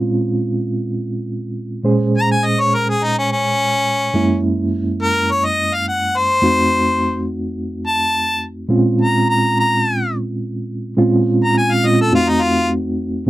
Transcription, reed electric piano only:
0.00 1.81 A#2 medium
0.00 1.81 G#3 medium
0.00 1.81 C4 medium
0.00 1.82 C#4 medium
0.00 1.82 F4 medium
1.84 4.09 A#2 medium
1.84 4.09 G#3 medium
1.84 4.09 C#4 medium
1.84 4.10 G#4 medium
1.84 4.09 C5 medium
4.14 6.38 F#2 medium
4.14 6.38 G#3 medium
4.14 6.38 A#3 medium
4.14 6.38 C#4 medium
4.14 6.39 E4 medium
6.42 8.66 F2 medium
6.42 8.66 A3 medium
6.42 8.66 C4 medium
6.42 8.66 D#4 medium
6.42 8.67 F#4 medium
8.69 10.93 A#2 medium
8.69 10.93 G#3 medium
8.69 10.94 C4 medium
8.69 10.94 C#4 medium
8.69 10.94 F4 medium
10.97 11.82 A#2 medium
10.97 11.82 G#3 medium
10.97 11.83 C4 medium
10.97 11.83 C#4 medium
10.97 11.83 F4 medium
11.83 12.12 A#2 soft
11.83 12.12 G#3 soft
11.83 12.11 C4 soft
11.83 12.12 C#4 soft
11.83 12.12 F4 medium
12.11 13.23 F2 medium
12.11 13.24 A3 medium
12.11 13.24 C4 medium
12.11 13.24 D#4 medium
12.11 13.24 F#4 medium
13.26 13.30 A#2 medium
13.26 13.30 G#3 medium

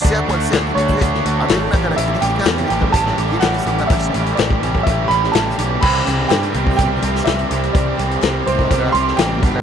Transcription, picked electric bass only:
0.05 0.22 D2 medium
0.28 0.46 D2 medium
0.52 0.70 D2 medium
0.76 0.94 D2 medium
1.02 1.19 D2 medium
1.25 1.43 D2 medium
1.49 1.67 G#1 medium
1.73 1.91 A1 medium
1.97 2.15 A1 loud
2.22 2.39 A1 medium
2.45 2.63 E2 medium
2.70 2.88 A1 medium
2.94 3.11 A1 medium
3.18 3.35 A1 medium
3.42 3.59 A1 medium
3.66 3.83 A1 medium
3.90 4.08 A1 medium
4.14 4.32 A1 medium
4.39 4.56 A1 medium
4.62 4.80 A1 medium
4.87 5.04 A1 medium
5.10 5.28 A1 medium
5.35 5.52 A1 medium
5.58 5.76 B1 medium
5.83 6.00 C2 medium
6.07 6.24 C2 medium
6.30 6.48 G2 medium
6.54 6.72 C2 medium
6.79 6.96 C2 medium
7.03 7.20 C2 medium
7.27 7.44 C2 loud
7.51 7.68 C2 medium
7.75 7.92 C2 medium
7.98 8.16 C2 medium
8.23 8.40 C2 loud
8.47 8.64 C2 medium
8.71 8.88 C2 medium
8.94 9.12 C2 medium
9.18 9.45 A1 loud
9.43 9.60 G1 medium

